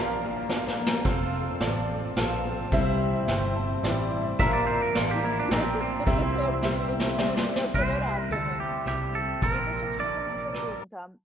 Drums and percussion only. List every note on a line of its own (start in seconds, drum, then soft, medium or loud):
0.49 snare medium
0.68 snare medium
0.86 snare loud
1.05 kick loud
1.05 closed hi-hat medium
1.60 snare medium
1.60 closed hi-hat medium
2.17 snare medium
2.17 closed hi-hat medium
2.72 kick loud
2.72 closed hi-hat medium
3.28 snare medium
3.28 closed hi-hat medium
3.84 snare medium
3.84 closed hi-hat medium
4.40 kick loud
4.40 closed hi-hat medium
4.95 snare medium
4.95 closed hi-hat medium
5.51 snare medium
5.51 closed hi-hat medium
6.07 kick loud
6.07 closed hi-hat medium
6.62 snare medium
7.00 snare medium
7.19 snare medium
7.37 snare loud
7.56 snare medium
7.74 kick loud
7.74 closed hi-hat medium
8.30 closed hi-hat medium
8.86 cross-stick medium
8.86 closed hi-hat medium
9.42 kick loud
9.42 closed hi-hat medium
9.98 closed hi-hat medium
10.54 cross-stick medium
10.54 closed hi-hat medium